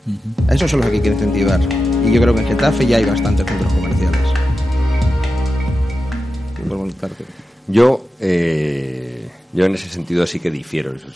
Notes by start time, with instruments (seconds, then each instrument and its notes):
0.38 sub bass A#1, string section G#3 A#3 C#4, synth texture A#4, kick
0.61 finger snap, closed hi-hat, claves
0.82 synth keys G#4, finger snap
0.97 kick
1.04 synth keys C#4, closed hi-hat
1.19 closed hi-hat
1.41 claves
1.48 kick, closed hi-hat
1.71 finger snap, closed hi-hat
1.85 closed hi-hat
1.93 closed hi-hat
2.07 claves
2.15 kick
2.37 closed hi-hat, claves
2.59 synth keys G#3, finger snap
2.81 closed hi-hat
2.95 closed hi-hat
3.03 synth keys C#4, finger snap
3.17 claves
3.25 kick, closed hi-hat
3.48 finger snap, closed hi-hat
3.61 kick, closed hi-hat
3.70 closed hi-hat
3.84 claves
3.91 sub bass C2, string section C3 C4 D#4 G4 A#4, kick
4.13 finger snap, closed hi-hat, claves
4.35 finger snap
4.50 kick
4.58 closed hi-hat
4.72 closed hi-hat
4.94 claves
5.02 kick, closed hi-hat
5.24 synth keys G3, finger snap, closed hi-hat
5.38 closed hi-hat
5.46 closed hi-hat
5.60 claves
5.68 kick
5.90 closed hi-hat, claves
6.12 synth keys A#3, finger snap
6.34 closed hi-hat
6.48 closed hi-hat
6.56 finger snap
6.70 claves
6.78 kick, closed hi-hat
7.00 finger snap, closed hi-hat
7.14 kick, closed hi-hat
7.22 closed hi-hat
7.36 claves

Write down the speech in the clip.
A Esos son los que hay que incentivar. Y yo creo que en Getafe ya hay bastantes centros comerciales. Yo eh, yo en ese sentido sí que difiero.